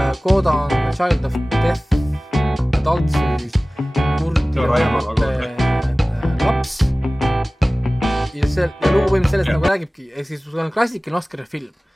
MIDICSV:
0, 0, Header, 1, 7, 480
1, 0, Start_track
1, 0, Key_signature, 2, "major"
1, 0, Tempo, 813008
1, 1135, Time_signature, 4, 2, 24, 8
1, 5717, End_track
2, 0, Start_track
2, 0, Title_t, "Grand piano"
2, 0, Program_c, 0, 0
2, 5208, Note_on_c, 0, 62, 96
2, 5213, Note_on_c, 0, 66, 78
2, 5216, Note_on_c, 0, 73, 96
2, 5318, Note_off_c, 0, 62, 0
2, 5321, Note_off_c, 0, 66, 0
2, 5322, Note_off_c, 0, 73, 0
2, 5690, Note_on_c, 0, 62, 92
2, 5693, Note_on_c, 0, 66, 84
2, 5697, Note_on_c, 0, 73, 95
2, 5717, Note_off_c, 0, 62, 0
2, 5717, Note_off_c, 0, 66, 0
2, 5717, Note_off_c, 0, 73, 0
2, 5717, End_track
3, 0, Start_track
3, 0, Title_t, "Clean electric guitar"
3, 0, Program_c, 1, 27
3, 0, Note_on_c, 1, 67, 89
3, 60, Note_off_c, 1, 67, 0
3, 412, Note_on_c, 1, 59, 83
3, 417, Note_on_c, 1, 64, 80
3, 422, Note_on_c, 1, 67, 83
3, 534, Note_off_c, 1, 59, 0
3, 537, Note_off_c, 1, 64, 0
3, 539, Note_off_c, 1, 67, 0
3, 894, Note_on_c, 1, 59, 83
3, 897, Note_on_c, 1, 64, 90
3, 904, Note_on_c, 1, 67, 96
3, 1015, Note_off_c, 1, 59, 0
3, 1017, Note_off_c, 1, 64, 0
3, 1020, Note_off_c, 1, 67, 0
3, 1379, Note_on_c, 1, 57, 79
3, 1382, Note_on_c, 1, 61, 83
3, 1386, Note_on_c, 1, 66, 92
3, 1498, Note_off_c, 1, 57, 0
3, 1499, Note_off_c, 1, 61, 0
3, 1501, Note_off_c, 1, 66, 0
3, 1855, Note_on_c, 1, 57, 72
3, 1860, Note_on_c, 1, 61, 85
3, 1866, Note_on_c, 1, 66, 94
3, 1976, Note_off_c, 1, 57, 0
3, 1978, Note_off_c, 1, 61, 0
3, 1981, Note_off_c, 1, 66, 0
3, 2342, Note_on_c, 1, 57, 84
3, 2347, Note_on_c, 1, 61, 84
3, 2352, Note_on_c, 1, 66, 101
3, 2459, Note_off_c, 1, 57, 0
3, 2461, Note_off_c, 1, 61, 0
3, 2464, Note_off_c, 1, 66, 0
3, 2827, Note_on_c, 1, 57, 95
3, 2832, Note_on_c, 1, 61, 89
3, 2836, Note_on_c, 1, 66, 91
3, 2941, Note_off_c, 1, 57, 0
3, 2944, Note_off_c, 1, 61, 0
3, 2946, Note_off_c, 1, 66, 0
3, 3300, Note_on_c, 1, 59, 95
3, 3306, Note_on_c, 1, 64, 104
3, 3310, Note_on_c, 1, 67, 88
3, 3418, Note_off_c, 1, 59, 0
3, 3421, Note_off_c, 1, 64, 0
3, 3423, Note_off_c, 1, 67, 0
3, 3778, Note_on_c, 1, 59, 78
3, 3782, Note_on_c, 1, 64, 80
3, 3788, Note_on_c, 1, 67, 94
3, 3897, Note_off_c, 1, 59, 0
3, 3899, Note_off_c, 1, 64, 0
3, 3902, Note_off_c, 1, 67, 0
3, 4259, Note_on_c, 1, 59, 68
3, 4263, Note_on_c, 1, 64, 79
3, 4265, Note_on_c, 1, 67, 95
3, 4377, Note_off_c, 1, 59, 0
3, 4379, Note_off_c, 1, 64, 0
3, 4380, Note_off_c, 1, 67, 0
3, 4733, Note_on_c, 1, 59, 86
3, 4739, Note_on_c, 1, 64, 84
3, 4744, Note_on_c, 1, 67, 100
3, 4854, Note_off_c, 1, 59, 0
3, 4857, Note_off_c, 1, 64, 0
3, 4860, Note_off_c, 1, 67, 0
3, 5213, Note_on_c, 1, 57, 80
3, 5220, Note_on_c, 1, 61, 92
3, 5224, Note_on_c, 1, 66, 106
3, 5334, Note_off_c, 1, 57, 0
3, 5338, Note_off_c, 1, 61, 0
3, 5340, Note_off_c, 1, 66, 0
3, 5695, Note_on_c, 1, 57, 82
3, 5699, Note_on_c, 1, 61, 96
3, 5717, Note_off_c, 1, 57, 0
3, 5717, Note_off_c, 1, 61, 0
3, 5717, End_track
4, 0, Start_track
4, 0, Title_t, "Clean electric guitar"
4, 0, Program_c, 2, 27
4, 314, Note_on_c, 2, 48, 69
4, 375, Note_off_c, 2, 48, 0
4, 416, Note_on_c, 2, 48, 72
4, 500, Note_off_c, 2, 48, 0
4, 796, Note_on_c, 2, 47, 77
4, 856, Note_off_c, 2, 47, 0
4, 897, Note_on_c, 2, 45, 85
4, 981, Note_off_c, 2, 45, 0
4, 1139, Note_on_c, 2, 50, 71
4, 1222, Note_off_c, 2, 50, 0
4, 1376, Note_on_c, 2, 49, 78
4, 1460, Note_off_c, 2, 49, 0
4, 1755, Note_on_c, 2, 52, 71
4, 1815, Note_off_c, 2, 52, 0
4, 1855, Note_on_c, 2, 50, 85
4, 1939, Note_off_c, 2, 50, 0
4, 2236, Note_on_c, 2, 49, 68
4, 2296, Note_off_c, 2, 49, 0
4, 2337, Note_on_c, 2, 49, 75
4, 2421, Note_off_c, 2, 49, 0
4, 2715, Note_on_c, 2, 47, 80
4, 2775, Note_off_c, 2, 47, 0
4, 2815, Note_on_c, 2, 45, 91
4, 2900, Note_off_c, 2, 45, 0
4, 3055, Note_on_c, 2, 48, 78
4, 3139, Note_off_c, 2, 48, 0
4, 3297, Note_on_c, 2, 47, 77
4, 3381, Note_off_c, 2, 47, 0
4, 3678, Note_on_c, 2, 52, 63
4, 3737, Note_off_c, 2, 52, 0
4, 3777, Note_on_c, 2, 50, 78
4, 3861, Note_off_c, 2, 50, 0
4, 4158, Note_on_c, 2, 48, 65
4, 4218, Note_off_c, 2, 48, 0
4, 4255, Note_on_c, 2, 48, 72
4, 4340, Note_off_c, 2, 48, 0
4, 4638, Note_on_c, 2, 47, 77
4, 4697, Note_off_c, 2, 47, 0
4, 4734, Note_on_c, 2, 45, 84
4, 4819, Note_off_c, 2, 45, 0
4, 4976, Note_on_c, 2, 50, 75
4, 5060, Note_off_c, 2, 50, 0
4, 5218, Note_on_c, 2, 49, 78
4, 5302, Note_off_c, 2, 49, 0
4, 5594, Note_on_c, 2, 52, 63
4, 5654, Note_off_c, 2, 52, 0
4, 5696, Note_on_c, 2, 50, 82
4, 5717, Note_off_c, 2, 50, 0
4, 5717, End_track
5, 0, Start_track
5, 0, Title_t, "Fingered electric bass"
5, 0, Program_c, 3, 33
5, 0, Note_on_c, 3, 36, 81
5, 66, Note_off_c, 3, 36, 0
5, 180, Note_on_c, 3, 36, 103
5, 397, Note_off_c, 3, 36, 0
5, 425, Note_on_c, 3, 33, 95
5, 548, Note_off_c, 3, 33, 0
5, 658, Note_on_c, 3, 35, 99
5, 876, Note_off_c, 3, 35, 0
5, 909, Note_on_c, 3, 33, 88
5, 1030, Note_off_c, 3, 33, 0
5, 1135, Note_on_c, 3, 38, 116
5, 1263, Note_off_c, 3, 38, 0
5, 1390, Note_on_c, 3, 37, 86
5, 1511, Note_off_c, 3, 37, 0
5, 1527, Note_on_c, 3, 35, 88
5, 1613, Note_off_c, 3, 35, 0
5, 1618, Note_on_c, 3, 37, 88
5, 1744, Note_off_c, 3, 37, 0
5, 1768, Note_on_c, 3, 38, 82
5, 1853, Note_off_c, 3, 38, 0
5, 1865, Note_on_c, 3, 37, 85
5, 1988, Note_off_c, 3, 37, 0
5, 2348, Note_on_c, 3, 38, 84
5, 2561, Note_off_c, 3, 38, 0
5, 2577, Note_on_c, 3, 38, 106
5, 3032, Note_off_c, 3, 38, 0
5, 3059, Note_on_c, 3, 36, 99
5, 3185, Note_off_c, 3, 36, 0
5, 3300, Note_on_c, 3, 35, 94
5, 3425, Note_off_c, 3, 35, 0
5, 3442, Note_on_c, 3, 36, 84
5, 3530, Note_off_c, 3, 36, 0
5, 3540, Note_on_c, 3, 33, 85
5, 3665, Note_off_c, 3, 33, 0
5, 3687, Note_on_c, 3, 35, 86
5, 3772, Note_off_c, 3, 35, 0
5, 3786, Note_on_c, 3, 36, 83
5, 3908, Note_off_c, 3, 36, 0
5, 4025, Note_on_c, 3, 36, 98
5, 4239, Note_off_c, 3, 36, 0
5, 4268, Note_on_c, 3, 33, 91
5, 4390, Note_off_c, 3, 33, 0
5, 4501, Note_on_c, 3, 35, 94
5, 4717, Note_off_c, 3, 35, 0
5, 4744, Note_on_c, 3, 33, 86
5, 4867, Note_off_c, 3, 33, 0
5, 4977, Note_on_c, 3, 38, 111
5, 5103, Note_off_c, 3, 38, 0
5, 5225, Note_on_c, 3, 37, 94
5, 5348, Note_off_c, 3, 37, 0
5, 5361, Note_on_c, 3, 35, 82
5, 5449, Note_off_c, 3, 35, 0
5, 5457, Note_on_c, 3, 37, 89
5, 5583, Note_off_c, 3, 37, 0
5, 5597, Note_on_c, 3, 38, 84
5, 5687, Note_off_c, 3, 38, 0
5, 5699, Note_on_c, 3, 37, 91
5, 5717, Note_off_c, 3, 37, 0
5, 5717, End_track
6, 0, Start_track
6, 0, Title_t, "Muted clean electric guitar strokes"
6, 550, Note_on_c, 9, 29, 48
6, 609, Note_off_c, 9, 29, 0
6, 2485, Note_on_c, 9, 29, 49
6, 2544, Note_off_c, 9, 29, 0
6, 4405, Note_on_c, 9, 29, 30
6, 4464, Note_off_c, 9, 29, 0
6, 5717, End_track
7, 0, Start_track
7, 0, Title_t, "Drums"
7, 80, Note_on_c, 9, 42, 53
7, 139, Note_off_c, 9, 42, 0
7, 167, Note_on_c, 9, 42, 96
7, 178, Note_on_c, 9, 36, 113
7, 226, Note_off_c, 9, 42, 0
7, 237, Note_off_c, 9, 36, 0
7, 413, Note_on_c, 9, 42, 61
7, 472, Note_off_c, 9, 42, 0
7, 546, Note_on_c, 9, 42, 44
7, 605, Note_off_c, 9, 42, 0
7, 652, Note_on_c, 9, 42, 87
7, 654, Note_on_c, 9, 36, 114
7, 655, Note_on_c, 9, 37, 121
7, 711, Note_off_c, 9, 42, 0
7, 713, Note_off_c, 9, 36, 0
7, 714, Note_off_c, 9, 37, 0
7, 894, Note_on_c, 9, 42, 78
7, 953, Note_off_c, 9, 42, 0
7, 1031, Note_on_c, 9, 42, 51
7, 1090, Note_off_c, 9, 42, 0
7, 1130, Note_on_c, 9, 42, 83
7, 1132, Note_on_c, 9, 36, 112
7, 1189, Note_off_c, 9, 42, 0
7, 1191, Note_off_c, 9, 36, 0
7, 1378, Note_on_c, 9, 42, 74
7, 1437, Note_off_c, 9, 42, 0
7, 1512, Note_on_c, 9, 42, 48
7, 1571, Note_off_c, 9, 42, 0
7, 1614, Note_on_c, 9, 36, 108
7, 1615, Note_on_c, 9, 37, 105
7, 1615, Note_on_c, 9, 42, 71
7, 1673, Note_off_c, 9, 36, 0
7, 1674, Note_off_c, 9, 37, 0
7, 1674, Note_off_c, 9, 42, 0
7, 1850, Note_on_c, 9, 42, 72
7, 1909, Note_off_c, 9, 42, 0
7, 1999, Note_on_c, 9, 42, 53
7, 2058, Note_off_c, 9, 42, 0
7, 2086, Note_on_c, 9, 42, 87
7, 2099, Note_on_c, 9, 36, 114
7, 2145, Note_off_c, 9, 42, 0
7, 2158, Note_off_c, 9, 36, 0
7, 2330, Note_on_c, 9, 42, 56
7, 2389, Note_off_c, 9, 42, 0
7, 2466, Note_on_c, 9, 42, 47
7, 2525, Note_off_c, 9, 42, 0
7, 2573, Note_on_c, 9, 42, 86
7, 2575, Note_on_c, 9, 36, 116
7, 2575, Note_on_c, 9, 37, 114
7, 2632, Note_off_c, 9, 42, 0
7, 2634, Note_off_c, 9, 36, 0
7, 2634, Note_off_c, 9, 37, 0
7, 2813, Note_on_c, 9, 42, 80
7, 2872, Note_off_c, 9, 42, 0
7, 2953, Note_on_c, 9, 42, 50
7, 3012, Note_off_c, 9, 42, 0
7, 3052, Note_on_c, 9, 42, 83
7, 3055, Note_on_c, 9, 36, 117
7, 3111, Note_off_c, 9, 42, 0
7, 3114, Note_off_c, 9, 36, 0
7, 3302, Note_on_c, 9, 42, 80
7, 3361, Note_off_c, 9, 42, 0
7, 3436, Note_on_c, 9, 42, 48
7, 3495, Note_off_c, 9, 42, 0
7, 3537, Note_on_c, 9, 36, 111
7, 3539, Note_on_c, 9, 37, 105
7, 3539, Note_on_c, 9, 42, 78
7, 3596, Note_off_c, 9, 36, 0
7, 3598, Note_off_c, 9, 37, 0
7, 3598, Note_off_c, 9, 42, 0
7, 3775, Note_on_c, 9, 42, 73
7, 3834, Note_off_c, 9, 42, 0
7, 3924, Note_on_c, 9, 42, 52
7, 3983, Note_off_c, 9, 42, 0
7, 4011, Note_on_c, 9, 42, 91
7, 4021, Note_on_c, 9, 36, 122
7, 4070, Note_off_c, 9, 42, 0
7, 4080, Note_off_c, 9, 36, 0
7, 4259, Note_on_c, 9, 42, 59
7, 4318, Note_off_c, 9, 42, 0
7, 4396, Note_on_c, 9, 42, 51
7, 4455, Note_off_c, 9, 42, 0
7, 4497, Note_on_c, 9, 36, 106
7, 4501, Note_on_c, 9, 42, 84
7, 4503, Note_on_c, 9, 37, 109
7, 4556, Note_off_c, 9, 36, 0
7, 4560, Note_off_c, 9, 42, 0
7, 4562, Note_off_c, 9, 37, 0
7, 4739, Note_on_c, 9, 46, 79
7, 4798, Note_off_c, 9, 46, 0
7, 4878, Note_on_c, 9, 42, 54
7, 4937, Note_off_c, 9, 42, 0
7, 4975, Note_on_c, 9, 36, 116
7, 4975, Note_on_c, 9, 42, 82
7, 5034, Note_off_c, 9, 36, 0
7, 5035, Note_off_c, 9, 42, 0
7, 5222, Note_on_c, 9, 42, 75
7, 5281, Note_off_c, 9, 42, 0
7, 5357, Note_on_c, 9, 42, 51
7, 5416, Note_off_c, 9, 42, 0
7, 5455, Note_on_c, 9, 36, 112
7, 5463, Note_on_c, 9, 37, 98
7, 5463, Note_on_c, 9, 42, 78
7, 5515, Note_off_c, 9, 36, 0
7, 5522, Note_off_c, 9, 37, 0
7, 5522, Note_off_c, 9, 42, 0
7, 5696, Note_on_c, 9, 42, 70
7, 5717, Note_off_c, 9, 42, 0
7, 5717, End_track
0, 0, End_of_file